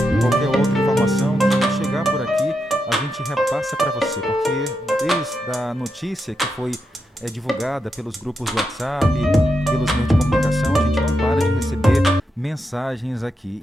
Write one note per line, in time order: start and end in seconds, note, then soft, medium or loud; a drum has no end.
0.00 0.12 D#1 loud
0.00 0.10 D#3 loud
0.00 2.02 D#3 medium
0.00 0.30 A#3 medium
0.00 0.34 A#3 medium
0.00 2.02 G4 medium
0.00 0.29 C5 medium
0.10 0.31 A#2 loud
0.10 0.32 D#3 medium
0.21 closed hi-hat medium
0.32 0.74 C3 loud
0.32 2.04 C4 medium
0.32 0.52 D5 loud
0.32 closed hi-hat medium
0.53 0.96 G3 medium
0.53 0.74 A#4 medium
0.53 cross-stick loud
0.64 closed hi-hat medium
0.75 1.18 C3 medium
0.75 0.95 A4 medium
0.97 1.40 G3 medium
0.97 1.17 A#4 medium
0.97 closed hi-hat medium
1.19 1.83 C3 loud
1.19 closed hi-hat medium
1.40 2.06 G3 medium
1.40 1.61 C5 medium
1.40 closed hi-hat medium
1.51 clap medium
1.51 closed hi-hat medium
1.62 2.03 D5 medium
1.62 clap loud
1.84 2.06 C3 medium
1.84 closed hi-hat medium
2.06 2.26 D5 loud
2.06 closed hi-hat medium
2.27 2.68 D#5 medium
2.38 closed hi-hat medium
2.71 3.32 D5 medium
2.71 closed hi-hat medium
2.93 clap loud
2.93 closed hi-hat medium
3.26 closed hi-hat medium
3.37 3.77 C5 medium
3.47 closed hi-hat medium
3.69 closed hi-hat medium
3.80 4.00 D5 loud
3.80 closed hi-hat medium
4.01 4.21 A#4 medium
4.01 cross-stick loud
4.12 closed hi-hat medium
4.23 4.43 A4 medium
4.45 4.65 A#4 medium
4.45 closed hi-hat medium
4.66 closed hi-hat medium
4.88 5.09 C5 medium
4.88 closed hi-hat medium
4.99 closed hi-hat medium
5.10 5.51 D5 medium
5.10 clap loud
5.32 closed hi-hat medium
5.54 closed hi-hat medium
5.86 closed hi-hat medium
6.19 closed hi-hat medium
6.40 clap loud
6.40 closed hi-hat medium
6.73 closed hi-hat medium
6.95 closed hi-hat medium
7.17 closed hi-hat medium
7.28 closed hi-hat medium
7.49 cross-stick loud
7.60 closed hi-hat medium
7.93 closed hi-hat medium
8.14 closed hi-hat medium
8.36 closed hi-hat medium
8.47 clap medium
8.47 closed hi-hat medium
8.58 clap loud
8.80 closed hi-hat medium
9.01 9.25 G1 loud
9.01 9.22 D5 loud
9.01 kick loud
9.01 closed hi-hat medium
9.23 9.34 G2 loud
9.23 9.64 D#5 medium
9.34 9.90 G1 loud
9.34 kick medium
9.34 closed hi-hat medium
9.66 10.28 D5 medium
9.66 closed hi-hat medium
9.88 10.09 D2 loud
9.88 clap loud
9.88 closed hi-hat medium
10.10 10.31 G1 loud
10.10 kick medium
10.21 closed hi-hat medium
10.32 10.66 G1 loud
10.32 10.73 C5 medium
10.43 closed hi-hat medium
10.65 10.75 G2 medium
10.65 closed hi-hat medium
10.75 11.31 D2 loud
10.75 10.95 D5 loud
10.75 closed hi-hat medium
10.97 11.17 A#4 medium
10.97 cross-stick loud
11.08 closed hi-hat medium
11.19 11.39 A4 medium
11.30 11.58 F#2 loud
11.41 11.61 A#4 medium
11.41 closed hi-hat medium
11.57 11.83 D2 loud
11.62 closed hi-hat medium
11.84 12.20 F#2 loud
11.84 12.04 C5 medium
11.84 kick medium
11.84 closed hi-hat medium
11.95 closed hi-hat medium
12.06 12.20 D5 medium
12.06 clap loud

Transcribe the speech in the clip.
qualquer outra informação que chegar por aqui, a gente repassa para você, porque desde a notícia que foi é, divulgada pelos grupos de WhatsApp, pelos meios de comunicação, a gente não para de receber mensagens aqui.